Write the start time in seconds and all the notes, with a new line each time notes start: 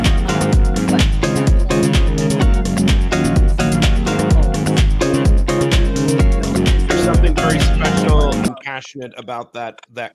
Already playing: D#3 F#3 A#3 C#4 F5
0.05 D#2 F4 F#4 C#5 D#5, kick, clap, closed hi-hat, cabasa
0.17 D#3 F#3 A#3 C4 G#4, cabasa
0.28 G#2 F#4 A#4 C5 F5, open hi-hat
0.41 G#2, cross-stick, closed hi-hat, cabasa
0.52 G#1 D#3 F#3 A#3 C4 F5, kick, closed hi-hat, cabasa
0.65 muted fingered electric bass stroke, closed hi-hat, cabasa
0.76 G#2, cross-stick, open hi-hat
0.88 G#2 D#3 F#3 A#3 C4 F#4, muted clean electric guitar stroke, cabasa
0.99 G#1, muted clean electric guitar stroke, kick, clap, closed hi-hat, cabasa
1.12 cabasa
1.23 C#3 D#3 G#3 C4 C#4 F4 C5 C#5 D#5, open hi-hat
1.36 C#3, cabasa
1.47 C#2 D#3 G#3 C4 C#4 G#4, kick, closed hi-hat, cabasa
1.59 muted fingered electric bass stroke, cabasa
1.70 C#3 D#3 G#3 C#4 F4 C5 C#5 D#5, open hi-hat
1.83 C#3, closed hi-hat, cabasa
1.94 C#2 F4 C5 C#5 D#5, kick, clap, closed hi-hat, cabasa
2.06 D#3 G#3 C#4 A#4, cabasa
2.17 C#3, muted clean electric guitar stroke, open hi-hat
2.30 C#3, closed hi-hat, cabasa
2.41 F#2 F#3 G#3 A#3 C#4 F#4 A#4 C#5 F5, kick, closed hi-hat, cabasa
2.54 closed hi-hat, cabasa
2.65 F#1, cross-stick, open hi-hat
2.77 F#1 F#3 G#3 A#3 C#4 F#4, muted clean electric guitar stroke, cabasa
2.88 F#2, muted clean electric guitar stroke, kick, clap, closed hi-hat, cabasa
3.01 cabasa
3.12 D#2 D#3 F#3 A#3 C#4 F4 F#4 C#5 D#5 F5, open hi-hat
3.25 A#1, cabasa
3.35 D#2 D#3 F#3 A#3 C#4 F#4, kick, closed hi-hat, cabasa
3.48 cabasa
3.59 A#1 D#3 F#3 A#3 C#4 F#4 C#5 D#5 F5, open hi-hat
3.72 A#1, closed hi-hat, cabasa
3.83 D#2 F#4 C#5 D#5 F5, kick, clap, closed hi-hat, cabasa
3.95 D#3 F#3 A#3 C4 G#4, cabasa
4.06 G#2 F#4 A#4 C5 F5, open hi-hat
4.19 G#2, cross-stick, closed hi-hat, cabasa
4.30 G#1 D#3 F#3 A#3 C4 F5, kick, closed hi-hat, cabasa
4.43 muted fingered electric bass stroke, closed hi-hat, cabasa
4.54 G#2, cross-stick, open hi-hat
4.66 G#2 D#3 F#3 A#3 C4 F#4, muted clean electric guitar stroke, cabasa
4.77 G#1, muted clean electric guitar stroke, kick, clap, closed hi-hat, cabasa
4.90 cabasa
5.01 C#3 D#3 G#3 C4 C#4 F4 C5 C#5 D#5, open hi-hat
5.13 C#3, cabasa
5.25 C#2 D#3 G#3 C4 C#4 G#4, kick, closed hi-hat, cabasa
5.37 muted fingered electric bass stroke, cabasa
5.48 C#3 D#3 G#3 C#4 F4 C5 C#5 D#5, open hi-hat
5.61 C#3, cross-stick, closed hi-hat, cabasa
5.72 C#2 F4 C5 C#5 D#5, kick, clap, closed hi-hat, cabasa
5.84 D#3 G#3 C#4 A#4, cabasa
5.96 C#3, muted clean electric guitar stroke, open hi-hat
6.08 C#3, closed hi-hat, cabasa
6.19 F#2 F#3 G#3 A#3 C#4 F#4 A#4 C#5 F5, kick, closed hi-hat, cabasa
6.32 closed hi-hat, cabasa
6.43 F#1, cross-stick, open hi-hat
6.55 F#1 F#3 G#3 A#3 C#4 F#4, muted clean electric guitar stroke, cabasa
6.67 F#2, muted clean electric guitar stroke, kick, clap, closed hi-hat, cabasa
6.79 cabasa
6.90 D#2 D#3 F#3 A#3 C#4 F4 F#4 C#5 D#5 F5, open hi-hat
7.03 A#1, cabasa
7.13 D#2 D#3 F#3 A#3 C#4 F#4, kick, closed hi-hat, cabasa
7.26 cabasa
7.37 A#1 D#3 F#3 A#3 C#4 F#4 C#5 D#5 F5, open hi-hat
7.50 A#1, closed hi-hat, cabasa
7.61 D#2 F#4 C#5 D#5 F5, kick, clap, closed hi-hat, cabasa
7.73 D#3 F#3 A#3 C4 G#4, cabasa
7.84 G#2 F#4 A#4 C5 F5, open hi-hat
7.97 G#2, cross-stick, closed hi-hat, cabasa
8.08 G#1 D#3 F#3 A#3 C4 F5, kick, closed hi-hat, cabasa
8.21 muted fingered electric bass stroke, closed hi-hat, cabasa
8.32 G#2, cross-stick, open hi-hat
8.44 G#2 D#3 F#3 A#3 C4 F#4, muted clean electric guitar stroke, cabasa